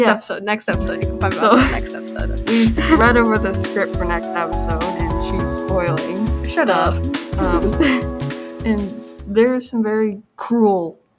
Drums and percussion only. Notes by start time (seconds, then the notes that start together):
0.73 kick, closed hi-hat
0.92 closed hi-hat
1.02 kick, closed hi-hat
1.21 closed hi-hat
1.32 snare, clap, closed hi-hat
1.50 closed hi-hat
1.60 kick, closed hi-hat
1.79 closed hi-hat
1.90 closed hi-hat
2.08 closed hi-hat
2.19 closed hi-hat
2.37 closed hi-hat
2.48 snare, clap, closed hi-hat
2.66 kick, closed hi-hat
2.77 closed hi-hat
2.95 closed hi-hat
3.06 kick, closed hi-hat
3.25 closed hi-hat
3.35 kick, closed hi-hat
3.54 closed hi-hat
3.65 snare, clap, closed hi-hat
3.83 closed hi-hat
3.94 kick, closed hi-hat
4.12 closed hi-hat
4.23 closed hi-hat
4.41 closed hi-hat
4.53 closed hi-hat
4.70 kick, closed hi-hat
4.81 snare, clap, closed hi-hat
4.99 kick, closed hi-hat
5.10 kick, closed hi-hat
5.29 closed hi-hat
5.39 kick, closed hi-hat
5.58 closed hi-hat
5.68 kick, closed hi-hat
5.87 closed hi-hat
5.98 snare, clap, closed hi-hat
6.16 closed hi-hat
6.26 kick, closed hi-hat
6.45 closed hi-hat
6.56 closed hi-hat
6.74 closed hi-hat
6.86 closed hi-hat
7.04 closed hi-hat
7.14 snare, clap, closed hi-hat
7.32 kick, closed hi-hat
7.44 closed hi-hat
7.62 closed hi-hat
7.72 kick, closed hi-hat
7.91 closed hi-hat
8.02 kick, closed hi-hat
8.20 snare, closed hi-hat
8.31 snare, clap, closed hi-hat
8.49 closed hi-hat
8.60 kick, closed hi-hat
8.78 snare, closed hi-hat
8.89 closed hi-hat
9.08 closed hi-hat
9.19 closed hi-hat
9.36 kick, closed hi-hat
9.47 snare, clap, closed hi-hat
9.65 kick, closed hi-hat
9.76 kick, closed hi-hat
9.94 closed hi-hat